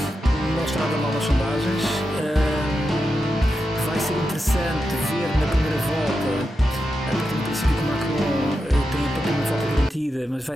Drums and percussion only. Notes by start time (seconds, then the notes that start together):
0.07 ride
0.25 kick, ride
0.59 ride
0.78 snare, ride
1.12 ride
1.30 kick, ride
1.65 ride
1.82 snare, ride
2.17 ride
2.36 kick, ride
2.70 ride
2.88 snare, ride
3.23 ride
3.42 kick, ride
3.75 ride
3.95 snare, ride
4.29 ride
4.47 kick, ride
4.82 ride
5.00 high tom
5.35 kick
5.46 snare
5.54 kick, ride
5.88 ride
6.07 snare, ride
6.41 ride
6.59 kick, ride
6.93 ride
7.12 snare, ride
7.46 ride
7.64 kick, ride
7.99 ride
8.18 snare, ride
8.51 ride
8.70 kick, ride
9.05 ride
9.24 snare, ride
9.58 ride
9.77 kick, ride